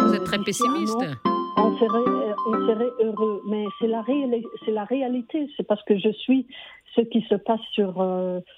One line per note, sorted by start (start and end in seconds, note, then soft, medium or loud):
0.00 0.13 G3 medium
0.00 0.13 A3 medium
0.00 0.13 C4 medium
0.00 0.13 F4 medium
0.61 0.72 D6 medium
1.25 1.41 G3 medium
1.25 1.41 A3 medium
1.25 1.41 C4 medium
1.25 1.41 F4 medium
1.25 1.36 C6 medium
1.57 1.73 G3 medium
1.57 1.73 C4 medium
1.57 1.73 D4 medium
1.57 1.73 G4 loud
1.57 1.68 C6 loud
1.89 2.00 D6 medium
2.06 2.20 G3 medium
2.06 2.20 C4 medium
2.06 2.20 D4 medium
2.06 2.20 G4 medium
2.06 2.16 D6 medium
2.38 2.47 C6 medium
2.53 2.68 G3 medium
2.53 2.69 C4 medium
2.53 2.69 D4 medium
2.53 2.69 G4 medium
2.53 2.64 E6 medium
3.17 3.28 C6 medium
3.66 3.75 D6 medium
3.80 3.96 G3 medium
3.80 3.96 C4 medium
3.80 3.96 D4 medium
3.80 3.96 G4 medium
3.98 4.07 C6 medium
4.12 4.28 F3 medium
4.12 4.28 A3 medium
4.12 4.28 D4 medium
4.12 4.28 E4 loud
4.12 4.23 C6 medium
4.45 4.55 D6 medium
4.61 4.75 F3 medium
4.61 4.75 A3 medium
4.61 4.75 D4 medium
4.61 4.75 E4 medium
4.61 4.71 D6 medium
4.93 5.03 C6 medium
5.08 5.24 F3 medium
5.08 5.24 A3 medium
5.08 5.24 D4 medium
5.08 5.24 E4 medium
5.08 5.19 E6 medium
5.72 5.83 D6 medium
6.36 6.51 F3 medium
6.36 6.52 A3 medium
6.36 6.52 D4 medium
6.36 6.52 E4 medium
6.36 6.47 C6 medium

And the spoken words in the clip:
Vous êtes très pessimiste. on serait, on serait heureux. Mais c'est la, réalité. C'est parce que je suis ce qui se passe sur euh,